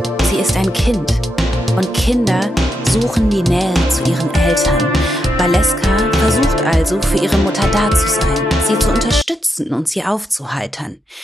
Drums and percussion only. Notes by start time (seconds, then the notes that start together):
0.05 closed hi-hat, mid tom
0.19 snare, closed hi-hat
0.34 closed hi-hat
0.49 kick, closed hi-hat, mid tom
0.64 closed hi-hat
0.79 kick, closed hi-hat
0.94 closed hi-hat
1.08 kick, closed hi-hat
1.23 closed hi-hat
1.38 snare, closed hi-hat
1.53 closed hi-hat, mid tom
1.68 closed hi-hat
1.83 closed hi-hat
1.98 kick, closed hi-hat
2.12 closed hi-hat
2.27 closed hi-hat
2.42 closed hi-hat
2.57 snare, closed hi-hat
2.72 closed hi-hat
2.87 kick, snare, closed hi-hat, mid tom
3.01 closed hi-hat
3.16 kick, closed hi-hat
3.31 closed hi-hat
3.46 kick, closed hi-hat
3.61 closed hi-hat
3.76 snare, closed hi-hat
3.91 closed hi-hat
4.05 closed hi-hat
4.20 closed hi-hat
4.35 kick, closed hi-hat
4.50 closed hi-hat
4.65 closed hi-hat
4.80 closed hi-hat, mid tom
4.95 snare, closed hi-hat
5.10 closed hi-hat
5.24 kick, closed hi-hat, mid tom
5.39 closed hi-hat
5.54 kick, closed hi-hat
5.69 closed hi-hat
5.84 kick, closed hi-hat
5.99 closed hi-hat
6.13 snare, closed hi-hat
6.28 closed hi-hat, mid tom
6.43 closed hi-hat
6.58 closed hi-hat
6.73 kick, closed hi-hat
6.88 closed hi-hat
7.03 closed hi-hat
7.17 closed hi-hat
7.32 snare, closed hi-hat
7.47 closed hi-hat
7.62 kick, snare, closed hi-hat, mid tom
7.77 closed hi-hat
7.92 kick, closed hi-hat
8.06 closed hi-hat
8.21 kick, closed hi-hat
8.36 closed hi-hat
8.51 snare, closed hi-hat
8.66 closed hi-hat
8.81 closed hi-hat
8.96 closed hi-hat
9.11 kick, closed hi-hat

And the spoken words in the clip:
Sie ist ein Kind. Und Kinder suchen die Nähe zu ihren Eltern. Valeska versucht also, für ihre Mutter da zu sein, sie zu unterstützen und sie aufzuheitern.